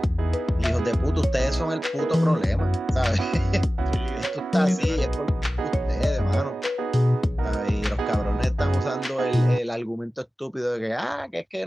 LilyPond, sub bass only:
\new Staff \with { instrumentName = "Sub bass" } { \clef bass \time 4/4 \key b \major \tempo 4 = 100 e,8. e,8. e,8. b,,8 r8. e8 | fis,8. fis,8. fis,8. cis,8 r8. fis8 | b,,8. b,,8. b,,8. fis,8 r8. b,8 | b,,8. b,,8. b,,8. fis,8 r8. b,8 | }